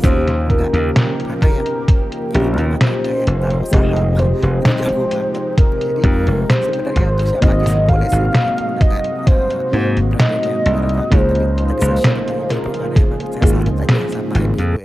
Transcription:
Already playing: C#3 A#3
0.02 D#2 F3 A#3 C#4 D#4 F4 G4 C5, kick, closed hi-hat
0.28 snare, closed hi-hat
0.50 A#4, kick, closed hi-hat
0.74 D#2, closed hi-hat
0.96 snare, closed hi-hat
1.20 closed hi-hat
1.42 A#4, kick, closed hi-hat
1.66 closed hi-hat
1.88 kick, closed hi-hat
2.12 closed hi-hat
2.34 A#1 A#3 C#4 F4 G4, closed hi-hat
2.58 D#2, closed hi-hat
2.81 C5, snare, closed hi-hat
3.04 closed hi-hat
3.27 F1 C3 G#3 G4, closed hi-hat
3.50 closed hi-hat
3.71 F1 G#3 C4 D#4 G4 D#5, kick, closed hi-hat
3.97 closed hi-hat
4.19 C5, closed hi-hat
4.43 F1, closed hi-hat
4.65 C5, snare, closed hi-hat
4.89 closed hi-hat
5.11 closed hi-hat
5.35 closed hi-hat
5.58 A#4, kick, closed hi-hat
5.81 closed hi-hat
6.03 F2 G#3 C4 D#4 G4, kick, closed hi-hat
6.27 F1, closed hi-hat
6.50 C5, snare, closed hi-hat
6.73 closed hi-hat
6.96 G#1 C3 F#3 G#3 F#4, kick, closed hi-hat
7.19 closed hi-hat
7.41 G#1 A#3 C4 D#4 F#4 D#5, kick, closed hi-hat
7.66 snare, closed hi-hat
7.89 F5, kick, closed hi-hat
8.12 G#1, closed hi-hat
8.35 snare, closed hi-hat
8.58 closed hi-hat
8.81 D#5, kick, closed hi-hat
9.04 closed hi-hat
9.27 C5, kick, closed hi-hat
9.50 closed hi-hat
9.72 G#2 A#3 C4 D#4 F#4 C5, closed hi-hat
9.97 G#1, closed hi-hat
10.19 D#5, snare, closed hi-hat
10.43 closed hi-hat
10.66 C2, closed hi-hat
10.89 closed hi-hat
11.10 C#2 C#3 F3 A#3 D#4 F4 G#4 C5, kick, closed hi-hat
11.35 closed hi-hat
11.58 closed hi-hat
11.81 C#2, closed hi-hat
12.04 snare, closed hi-hat
12.28 closed hi-hat
12.50 A#4, snare, closed hi-hat
12.74 closed hi-hat
12.96 C4 G#4, kick, closed hi-hat
13.20 closed hi-hat
13.41 G#1 A#3 D#4 F4 G#4, kick, closed hi-hat
13.66 C#2, closed hi-hat
13.89 snare, closed hi-hat
14.12 closed hi-hat
14.35 G#1, closed hi-hat
14.58 F2, closed hi-hat

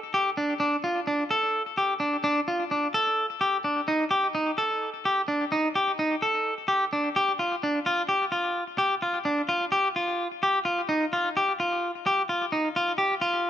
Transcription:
0.14 G4
0.37 D4
0.60 D4
0.84 F4
1.07 D4
1.31 A4
1.78 G4
2.00 D4
2.24 D4
2.48 F4
2.71 D4
2.94 A4
3.41 G4
3.64 D4
3.88 D#4
4.11 G4
4.35 D#4
4.58 A4
5.05 G4
5.28 D4
5.52 D#4
5.75 G4
5.99 D#4
6.22 A4
6.68 G4
6.93 D4
7.16 G4
7.39 F4
7.63 D4
7.86 F4
8.09 G4
8.32 F4
8.78 G4
9.02 F4
9.25 D4
9.49 F4
9.72 G4
9.96 F4
10.43 G4
10.65 F4
10.89 D#4
11.13 F4
11.37 G4
11.60 F4
12.06 G4
12.29 F4
12.52 D#4
12.76 F4
12.98 G4
13.21 F4

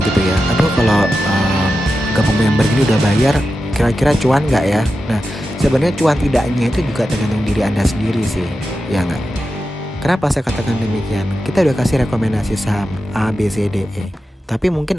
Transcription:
0.00 D2 D3 F3 A3 D4 F5
0.19 F3 A3 D4
0.37 F1 F2 C3 F3 A3 C4 F5, kick, crash
0.75 F1 A5
0.94 F3 A3 C4, muted overdriven electric guitar stroke
1.12 F1 F2 C3 F3 A3 C4, snare, crash
1.49 C#2 C3 F3 A3
1.53 C4
1.67 F3 A3 C4, muted distorted electric guitar stroke
1.86 D2 D3 F#3 A3 D4, kick, snare
2.06 F#3 A3 D4
2.23 D2 D3 F#3 A3, snare
2.27 D4
2.44 muted overdriven electric guitar stroke, muted distorted electric guitar stroke
2.61 A1 D3 F#3 A3 D4, snare
2.79 snare
2.98 D2 D3 F#3 A3, snare
3.03 D4
3.17 A3 D4, snare
3.21 F#3
3.35 G1 G2 D3 G3 A#3, kick, closed hi-hat
3.40 D4
3.73 G1 G2 D3 G3 A#3, kick, closed hi-hat
3.77 D4
3.93 G3 A#3 D4
4.11 G1 G2 D3 G3 A#3, snare, closed hi-hat
4.15 D4
4.30 G3 A#3 D4
4.48 A#1 G2 D3 G3 A#3, kick, closed hi-hat
4.52 D4
4.86 G1 G2 D3, kick, closed hi-hat
5.05 G3 A#3 D4
5.23 G1 G2 D3 G3 A#3 D4, closed hi-hat
5.42 G3 A#3 D4, snare
5.60 G1 G2 D3 G3 A#3 D4, snare, closed hi-hat
5.98 G2 D3 G3 A#3 D4, closed hi-hat
6.17 G3 A#3 D4, kick
6.35 C2 C3 G3 C4 D#4, kick, closed hi-hat
6.72 C2 C3 G3 C4 D#4, kick, closed hi-hat
6.90 G3 C4 D#4
7.09 C2 C3 G3 C4 D#4, snare, closed hi-hat
7.28 G3 C4 D#4
7.47 C2 C3 G3 C4 D#4, kick, closed hi-hat
7.85 F2 C3 G3, kick, closed hi-hat
8.03 G3 C4 D#4
8.22 C2 C3 G3 C4 D#4, closed hi-hat
8.41 G3 C4 D#4
8.60 A#1 C3 G3 C4 D#4, snare
8.97 A1 C3 G3 C4 D#4, mid tom
9.16 G3 C4 D#4, floor tom
9.35 G1 G2 D3 G3 A#3 D4, kick, ride
9.39 G4
10.48 G1 G2 D3 G3 A#3 D4 G4, kick, ride

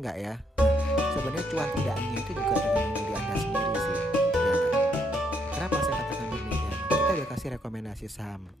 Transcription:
0.58 D2 C#4 C#5, high bongo, long guiro, maracas
0.78 high bongo, maracas
0.97 F#4 D5, high bongo, short guiro, claves, maracas
1.17 A1 A4, high bongo, short guiro, maracas
1.37 B4, high bongo, long guiro, maracas
1.57 C#4, claves, maracas
1.77 G1 A4, high bongo, low bongo, short guiro, maracas
1.96 A4, high bongo, short guiro, maracas
2.16 high bongo, long guiro, claves, maracas
2.36 G4, high bongo
2.55 D5, high bongo, short guiro, maracas
2.76 D2 A4, high bongo, short guiro, maracas
2.95 high bongo, long guiro, claves, maracas
3.15 B1 G4, maracas
3.35 A1, high bongo, low bongo, short guiro, claves, maracas
3.54 C#5, high bongo, short guiro, maracas
3.74 C#4 B4, high bongo, long guiro, maracas
3.94 high bongo, maracas
4.14 E4 C#5, high bongo, short guiro, claves, maracas
4.33 E2 A4 B4, high bongo, short guiro, maracas
4.54 high bongo, long guiro, maracas
4.72 C#4 C#5, claves
4.93 D2 E5, high bongo, low bongo, short guiro, maracas
5.12 A4 D5, high bongo, short guiro, maracas
5.32 high bongo, long guiro, claves, maracas
5.52 F#4, high bongo, maracas
5.72 C#5, high bongo, short guiro, maracas
5.92 A1 A4, high bongo, short guiro, maracas
6.11 high bongo, long guiro, claves, maracas
6.32 C#2 F#4
6.51 D2, high bongo, low bongo, short guiro, claves, maracas
6.71 C#5, high bongo, short guiro, maracas
6.90 D2 D4 A4 C#5, low bongo, long guiro, claves, maracas

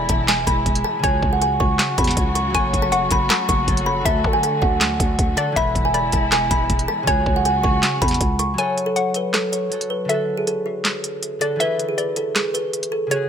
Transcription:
Already playing: B2 E3 G#3 E4 G#4 B4 D5
0.09 E1 A5, kick, closed hi-hat
0.28 G#5, snare, clap, closed hi-hat
0.47 E1 B5, kick, closed hi-hat
0.66 E1, kick, closed hi-hat
0.75 closed hi-hat
0.84 A5
0.99 C#3 C#4
1.04 C#2 C#3 F#3 F#4 C#5 G#5, kick, closed hi-hat
1.08 G#4
1.23 C#2, kick
1.33 F#5
1.42 G#5, closed hi-hat
1.60 C#2 C#6, kick
1.79 snare, clap, closed hi-hat
1.98 E2 B5, kick, closed hi-hat
2.04 snare, closed hi-hat
2.11 closed hi-hat
2.17 C#2, kick, closed hi-hat
2.35 C#6, closed hi-hat
2.50 F#3 F#4
2.55 F#1 A3 A4 G#5 C#6, kick, closed hi-hat
2.59 C#5
2.73 F#1, kick, closed hi-hat
2.82 A5
2.92 F#5 C#6, closed hi-hat
3.11 F#1 B5, kick, closed hi-hat
3.30 A5, snare, clap, closed hi-hat
3.49 F#1 C#6, kick, closed hi-hat
3.66 F#1 F#3 F#4 A4, kick, closed hi-hat
3.70 C#5
3.77 closed hi-hat
3.86 B5
4.01 D3 D4
4.05 D2 D3 F#4 E5 A5, kick, closed hi-hat
4.10 A4
4.24 D3, kick
4.33 G#5
4.43 A5, closed hi-hat
4.62 D2 F#5, kick
4.81 snare, clap, closed hi-hat
5.00 D2, kick, closed hi-hat
5.19 D2, kick, closed hi-hat
5.35 D3 D4 F#4 D5 A5, closed hi-hat
5.40 A4
5.52 E3 E4
5.56 E1 B2 E3 G#3 E4 G#4 E5 B5, kick, closed hi-hat
5.61 B4
5.75 E1, kick, closed hi-hat
5.85 G#5
5.94 D5 B5, closed hi-hat
6.12 E1 A5, kick, closed hi-hat
6.32 G#5, snare, clap, closed hi-hat
6.51 E1 B5, kick, closed hi-hat
6.70 E1, kick, closed hi-hat
6.79 closed hi-hat
6.88 A5
7.03 C#3 C#4
7.07 C#2 C#3 F#3 F#4 C#5 G#5, kick, closed hi-hat
7.12 G#4
7.26 C#2, kick
7.36 F#5
7.45 G#5, closed hi-hat
7.63 C#2 C#6, kick
7.83 snare, clap, closed hi-hat
8.02 E2 B5, kick, closed hi-hat
8.08 snare, closed hi-hat
8.14 closed hi-hat
8.21 C#2, kick, closed hi-hat
8.39 C#6, closed hi-hat
8.54 F#3 F#4
8.58 A4 C#5 G#5, closed hi-hat
8.63 C#5
8.78 closed hi-hat
8.86 A4
8.96 C#5 F#5, closed hi-hat
9.14 B4, closed hi-hat
9.34 A4, snare, clap, closed hi-hat
9.52 C#5, closed hi-hat
9.69 F#3 F#4 A4, closed hi-hat
9.74 C#5
9.81 closed hi-hat
9.90 B4
10.05 D3 D4
10.09 F#4 A4 E5, closed hi-hat
10.14 A4
10.37 G#4
10.47 A4, closed hi-hat
10.66 F#4
10.85 snare, clap, closed hi-hat
11.04 closed hi-hat
11.23 closed hi-hat
11.39 D3 D4 F#4 A4 D5, closed hi-hat
11.44 A4
11.56 E3 E4
11.60 G#4 B4 E5, closed hi-hat
11.65 B4
11.79 closed hi-hat
11.89 G#4
11.98 B4 D5, closed hi-hat
12.16 A4, closed hi-hat
12.36 G#4, snare, clap, closed hi-hat
12.54 B4, closed hi-hat
12.73 closed hi-hat
12.83 closed hi-hat
12.92 A4
13.07 C#3 C#4
13.11 F#4 G#4 C#5, closed hi-hat
13.16 G#4

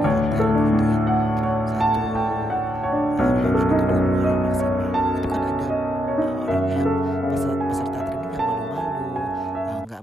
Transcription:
0.04 D2 C#5
0.31 A2
0.39 A4
0.55 D4
0.72 A2
1.07 F#5
1.43 C#5
1.80 A5
2.15 G5
2.50 F#5
2.83 C#5
2.92 D4
3.18 B1 C#5
3.44 F#2
3.54 A4
3.71 D#4
3.88 F#2
4.24 D#5
4.60 C#5
4.94 A5
5.32 G#5
5.70 D#5
6.08 C#5
6.17 D#4
6.48 F#2 E5
6.76 C#3
6.85 A4
7.23 C#3
7.61 G#5
8.00 E5
8.39 A5
8.78 G#5
9.16 G#5
9.55 E5

